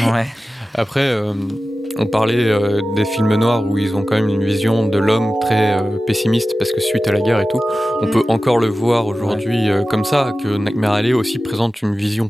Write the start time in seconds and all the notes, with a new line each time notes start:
1.30 C#4
1.49 A#4
1.68 B4
1.87 A#4
2.06 B4
2.25 A#4
2.43 G#4
2.62 A#4
2.80 A#5
2.98 E5
3.17 E6
3.36 A#5
3.54 C#4
3.73 A4
3.92 B4
4.10 A4
4.28 B4
4.46 A4
4.64 C#5
4.82 A4
4.99 A5
5.18 F#5
5.36 F#5
5.54 A5
5.73 F#4
5.91 A4
6.10 B4
6.29 A4
6.47 B4
6.66 A4
6.84 D#5
7.02 A4
7.20 A5
7.39 D#5
7.58 D#6
7.77 A5
7.95 D4
8.14 F#4
8.33 G#4
8.52 F#4
8.71 G#4
8.90 F#4
9.09 C#5
9.29 F#4
9.48 F#5
9.67 C#5
9.86 C#6
10.06 F#5
10.26 C#4
10.46 E4
10.64 F#4
10.83 E4
11.02 F#4
11.21 E4
11.40 A#4